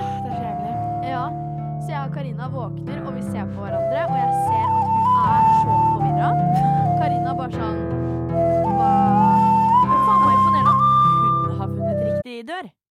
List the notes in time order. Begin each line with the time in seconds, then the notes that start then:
Already playing: C2 G2 E3 G3 G5
0.29 D2 F5 G5
0.72 A2
1.15 D3
1.58 A3
2.02 F3
2.44 A2
2.87 C2
3.27 G2
3.67 C3 E5
4.08 E3 G5
4.45 G2 A5
4.64 A5 B5
4.82 G5 A5
5.05 B5
5.20 D1 D2 B5
5.27 A5
5.63 A2
5.67 A5
6.00 D3 G5
6.09 F5
6.39 F3
6.47 G5
6.77 A2
6.86 F5
7.52 E1 E2
7.90 B2
8.29 E3 E5
8.64 G3 A5
8.71 G5
9.06 B2 A5
9.69 B5
9.82 C2
9.87 C6
10.23 G2
10.61 C3
10.66 D6
10.72 C6
10.79 D6
11.04 E3
11.44 G2
11.80 E5
11.92 D5